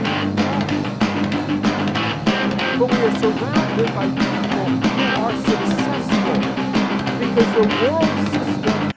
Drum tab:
HH |o-o-o-o-o-o-o-o-|o-o-o-o-o-o-o-o-|o-o-o-o-o-o-o-o-|o-o-o-o-o-o-o-o-|
SD |----o-------o---|----o-------o---|----o-------o---|----o-------o---|
BD |o------oo------o|o------oo------o|o------oo------o|o------oo------o|

HH |o-o-o-o-o-o-o-o-|o-o-o-o-o-o-o-o-|o-o-o-o-o-o-o-o-|
SD |----o-------o---|----o-------o---|----o-------o---|
BD |o------oo------o|o------oo------o|o------oo-------|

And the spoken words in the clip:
anything at all. But we are surrounded by people who are successful because the world system